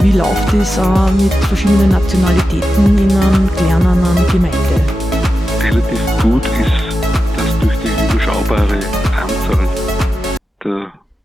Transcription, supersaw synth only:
0.00 0.22 G#3 medium
0.00 0.22 B3 medium
0.00 0.22 D#4 medium
0.00 0.22 B4 medium
0.00 0.22 D#5 medium
0.24 0.33 G#3 medium
0.24 0.33 B3 medium
0.24 0.33 D#4 medium
0.24 0.33 B4 medium
0.24 0.33 F#5 loud
0.36 0.57 G#3 loud
0.36 0.57 B3 medium
0.36 0.57 D#4 loud
0.36 0.57 B4 medium
0.36 0.57 F#5 loud
0.60 0.73 G#3 medium
0.60 0.73 B3 medium
0.60 0.73 D#4 medium
0.60 0.73 B4 medium
0.60 0.73 F#5 loud
0.96 1.08 E3 medium
0.96 1.08 G#3 medium
0.96 1.08 C#4 medium
0.96 1.08 G#4 medium
0.96 1.08 C#5 medium
1.31 1.64 E3 medium
1.31 1.64 G#3 medium
1.31 1.64 C#4 medium
1.31 1.64 G#4 medium
1.31 1.64 D#5 loud
1.67 1.80 E3 medium
1.67 1.80 G#3 medium
1.67 1.80 C#4 medium
1.67 1.80 G#4 medium
1.67 1.80 C#5 medium
1.91 2.24 E3 medium
1.91 2.24 G#3 medium
1.91 2.24 C#4 medium
1.91 2.24 G#4 medium
1.91 2.24 C#5 medium
2.26 2.39 E3 medium
2.26 2.39 G#3 medium
2.26 2.39 C#4 medium
2.26 2.39 G#4 medium
2.26 2.39 E5 loud
2.62 2.83 E3 medium
2.62 2.83 G#3 medium
2.62 2.83 C#4 medium
2.62 2.83 G#4 medium
2.62 2.83 C#5 loud
2.86 2.99 G#3 medium
2.86 2.99 C#4 medium
2.86 2.99 G#4 medium
2.86 2.99 C#5 medium
3.22 3.54 E3 medium
3.22 3.54 G#3 medium
3.22 3.55 C#4 medium
3.22 3.54 G#4 medium
3.22 3.54 D#5 loud
3.57 3.70 E3 medium
3.57 3.70 G#3 medium
3.57 3.70 C#4 medium
3.57 3.70 G#4 medium
3.57 3.70 C#5 medium
3.81 4.14 E3 medium
3.81 4.14 G#3 medium
3.81 4.14 C#4 medium
3.81 4.14 G#4 medium
3.81 4.14 C#5 medium
4.17 4.30 E3 medium
4.17 4.30 G#3 medium
4.17 4.30 C#4 medium
4.17 4.30 G#4 medium
4.17 4.30 E5 loud
4.53 4.74 E3 medium
4.53 4.74 G#3 medium
4.53 4.74 C#4 medium
4.53 4.74 G#4 medium
4.53 4.74 C#5 medium
4.76 4.89 E3 medium
4.76 4.89 A3 medium
4.76 4.89 C#4 medium
4.76 4.89 A4 medium
4.76 4.89 C#5 medium
5.12 5.45 E3 medium
5.12 5.45 A3 medium
5.12 5.45 C#4 medium
5.12 5.45 A4 medium
5.12 5.45 E5 loud
5.48 5.61 E3 medium
5.48 5.61 A3 medium
5.48 5.61 C#4 medium
5.48 5.61 A4 medium
5.48 5.61 C#5 medium
5.72 6.05 E3 medium
5.72 6.05 A3 medium
5.72 6.05 C#4 medium
5.72 6.05 A4 medium
5.72 6.05 C#5 medium
6.07 6.20 E3 medium
6.07 6.20 A3 medium
6.07 6.20 C#4 medium
6.07 6.20 A4 medium
6.07 6.20 F#5 loud
6.43 6.64 E3 medium
6.43 6.64 A3 medium
6.43 6.64 C#4 medium
6.43 6.64 A4 medium
6.43 6.64 C#5 loud
6.67 6.80 E3 medium
6.67 6.80 A3 medium
6.67 6.80 C#4 medium
6.67 6.80 A4 medium
7.03 7.35 E3 medium
7.03 7.35 A3 medium
7.03 7.36 C#4 medium
7.03 7.35 A4 medium
7.03 7.36 E5 loud
7.38 7.51 E3 medium
7.38 7.51 A3 medium
7.38 7.51 C#4 medium
7.38 7.51 A4 medium
7.38 7.51 C#5 medium
7.62 7.84 E3 medium
7.62 7.84 A3 medium
7.62 7.84 C#4 medium
7.62 7.84 A4 medium
7.62 7.84 C#5 medium
7.86 7.95 E3 medium
7.86 7.95 A3 medium
7.86 7.95 C#4 medium
7.86 7.95 A4 medium
7.86 7.95 E5 loud
7.98 8.19 E3 loud
7.98 8.19 A3 medium
7.98 8.19 C#4 medium
7.98 8.19 A4 medium
7.98 8.19 E5 loud
8.22 8.35 E3 medium
8.22 8.35 A3 medium
8.22 8.35 C#4 medium
8.22 8.35 A4 medium
8.22 8.35 E5 loud
8.57 8.70 F#3 medium
8.57 8.70 A3 medium
8.57 8.70 C#4 medium
8.57 8.70 A4 medium
8.57 8.70 C#5 medium
8.93 9.26 F#3 medium
8.93 9.26 A3 medium
8.93 9.26 C#4 medium
8.93 9.26 A4 medium
8.93 9.26 D#5 loud
9.29 9.42 F#3 medium
9.29 9.42 A3 medium
9.29 9.42 C#4 medium
9.29 9.42 A4 medium
9.29 9.42 C#5 medium
9.53 9.86 F#3 medium
9.53 9.86 A3 medium
9.53 9.86 C#4 medium
9.53 9.86 A4 medium
9.53 9.86 C#5 medium
9.88 10.01 F#3 medium
9.88 10.01 A3 medium
9.88 10.01 C#4 medium
9.88 10.01 A4 medium
9.88 10.01 E5 loud
10.24 10.37 F#3 medium
10.24 10.37 A3 medium
10.24 10.37 C#4 medium
10.24 10.37 A4 medium
10.24 10.37 C#5 loud

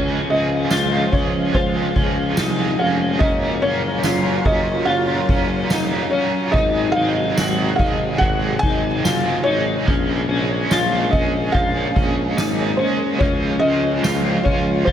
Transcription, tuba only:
0.00 0.24 C#2 loud
0.29 0.66 C#2 loud
0.71 1.08 C#2 loud
1.13 1.49 C#2 loud
1.54 1.91 C#2 loud
1.96 2.32 C#2 medium
2.38 2.74 C2 medium
2.79 3.16 F1 medium
3.20 3.57 F#1 medium
3.62 3.99 F#1 medium
4.03 4.40 F#1 loud
4.45 4.82 F#1 medium
4.86 5.23 F#1 loud
5.29 5.66 F#1 medium
5.70 6.07 F1 medium
6.54 6.90 G#1 loud
6.95 7.32 G#1 loud
7.37 7.74 G#1 loud
7.79 8.16 G#1 loud
8.21 8.58 G#1 loud
8.63 8.99 G#1 loud
9.04 9.40 F#1 medium
9.46 9.82 G#1 medium
9.88 10.24 A#1 loud
10.29 10.65 A#1 loud
10.70 11.07 A#1 loud
11.13 11.49 A#1 loud
11.54 11.91 A#1 loud
11.96 12.32 A#1 loud
12.37 12.79 G#1 loud
13.21 13.57 C#2 medium
13.62 13.99 C#2 medium
14.04 14.40 C#2 loud
14.46 14.82 C#2 loud
14.87 14.92 C#2 loud

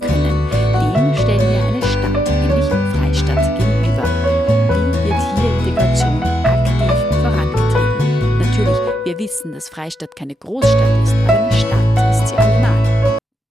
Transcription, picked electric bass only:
0.09 0.44 D2 medium
0.52 0.87 A1 medium
0.96 1.14 D3 medium
1.18 1.70 A1 medium
1.84 2.19 G1 medium
2.29 2.63 D2 medium
2.73 2.90 G2 medium
2.94 3.46 D2 medium
3.59 3.94 A1 medium
4.04 4.38 E2 medium
4.48 4.65 A2 medium
4.70 5.22 E2 medium
5.37 5.71 E1 medium
5.81 6.15 B1 medium
6.25 6.42 E2 medium
6.46 6.98 B1 medium
7.11 7.46 D2 medium
7.55 7.90 A1 medium
7.99 8.17 D3 medium
8.21 8.73 A1 medium
10.63 11.32 A1 loud
11.51 11.60 A1 medium
11.72 12.24 A1 medium
12.38 13.07 A1 loud

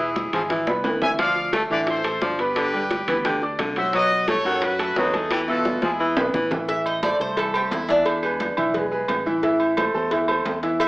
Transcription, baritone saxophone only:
0.33 0.42 F3 medium
0.50 0.68 E3 medium
0.84 1.02 E3 medium
1.19 1.37 F3 medium
1.53 1.62 A3 medium
1.71 1.99 D3 medium
2.22 2.40 F3 medium
2.57 2.85 D3 medium
3.09 3.18 E3 medium
3.25 3.43 D3 medium
3.60 3.78 D3 medium
3.94 4.12 F#3 medium
4.29 4.38 A3 medium
4.46 4.74 D#3 medium
4.98 5.16 F#3 medium
5.31 5.59 E3 medium
5.82 5.91 F3 medium
6.00 6.18 E3 medium
6.34 6.52 E3 medium

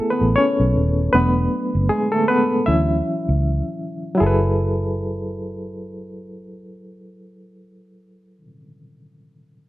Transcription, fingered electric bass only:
0.21 0.35 A1 medium
0.60 0.73 B1 medium
0.76 1.08 D#1 medium
1.14 1.46 E1 medium
1.75 1.88 F#1 medium
2.68 3.00 D2 medium
3.29 3.61 C#2 medium
4.21 8.44 F#1 medium

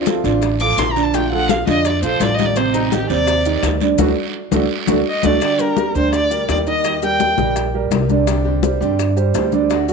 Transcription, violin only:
0.60 0.80 D6 loud
0.78 0.93 C6 loud
0.91 1.04 A#5 medium
1.03 1.17 A5 medium
1.15 1.31 G5 medium
1.32 1.51 F#5 loud
1.50 1.67 F5 medium
1.68 1.88 D#5 loud
1.87 2.04 D5 medium
2.04 2.24 C5 loud
2.23 2.36 D5 medium
2.35 2.47 D#5 loud
2.46 2.58 D5 medium
2.56 2.76 C5 medium
2.74 2.94 D#4 medium
2.93 3.09 G4 medium
3.10 3.60 D5 loud
5.09 5.27 D#5 medium
5.26 5.62 D5 medium
5.61 5.96 A#4 medium
5.97 6.13 C5 medium
6.15 6.47 D5 medium
6.50 6.58 D5 medium
6.68 7.01 D#5 loud
7.04 7.53 G5 loud

